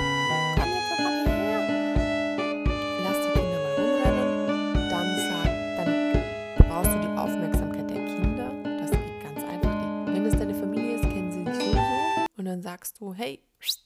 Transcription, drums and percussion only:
0.57 kick medium
1.26 kick medium
1.96 kick medium
2.66 kick medium
3.35 kick medium
4.05 kick medium
4.75 kick medium
5.45 kick medium
6.14 kick medium
6.84 kick medium
7.54 kick medium
8.24 kick medium
8.94 kick medium
9.63 kick medium
10.33 kick medium
11.03 kick medium
11.73 kick medium

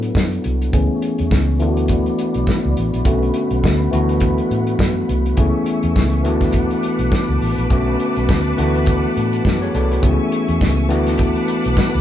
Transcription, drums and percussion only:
0.02 closed hi-hat soft
0.15 kick medium
0.15 snare medium
0.32 closed hi-hat soft
0.44 closed hi-hat medium
0.62 closed hi-hat soft
0.73 kick loud
0.73 closed hi-hat medium
1.02 closed hi-hat medium
1.18 closed hi-hat soft
1.31 kick loud
1.31 snare loud
1.60 closed hi-hat medium
1.77 closed hi-hat soft
1.88 kick medium
1.88 closed hi-hat medium
2.06 closed hi-hat soft
2.19 closed hi-hat medium
2.34 closed hi-hat soft
2.47 kick loud
2.47 snare medium
2.77 closed hi-hat medium
2.94 closed hi-hat soft
3.05 kick loud
3.05 closed hi-hat medium
3.23 closed hi-hat soft
3.34 closed hi-hat medium
3.51 closed hi-hat soft
3.64 kick medium
3.64 snare loud
3.93 closed hi-hat medium
4.09 closed hi-hat soft
4.20 kick medium
4.20 closed hi-hat medium
4.38 closed hi-hat soft
4.51 closed hi-hat medium
4.67 closed hi-hat soft
4.79 kick medium
4.79 snare loud
5.09 closed hi-hat medium
5.26 closed hi-hat soft
5.37 kick loud
5.37 closed hi-hat medium
5.66 closed hi-hat medium
5.83 closed hi-hat soft
5.96 kick loud
5.96 snare loud
6.13 closed hi-hat soft
6.25 closed hi-hat medium
6.41 kick medium
6.41 snare soft
6.41 closed hi-hat soft
6.52 kick medium
6.52 closed hi-hat medium
6.71 closed hi-hat soft
6.83 closed hi-hat medium
6.99 closed hi-hat soft
7.12 kick loud
7.12 snare loud
7.41 open hi-hat medium
7.59 closed hi-hat soft
7.70 kick loud
7.70 closed hi-hat medium
8.00 closed hi-hat medium
8.16 closed hi-hat soft
8.29 kick loud
8.29 snare loud
8.58 closed hi-hat medium
8.75 closed hi-hat soft
8.86 kick loud
8.86 closed hi-hat medium
9.17 closed hi-hat medium
9.33 closed hi-hat soft
9.45 kick medium
9.45 snare medium
9.62 closed hi-hat soft
9.75 closed hi-hat medium
9.92 closed hi-hat soft
10.03 kick medium
10.03 closed hi-hat medium
10.32 closed hi-hat medium
10.48 closed hi-hat soft
10.61 kick medium
10.61 snare loud
10.90 closed hi-hat medium
11.06 snare soft
11.06 closed hi-hat soft
11.18 kick medium
11.18 closed hi-hat medium
11.35 closed hi-hat soft
11.48 closed hi-hat medium
11.64 closed hi-hat soft
11.77 kick medium
11.77 snare loud

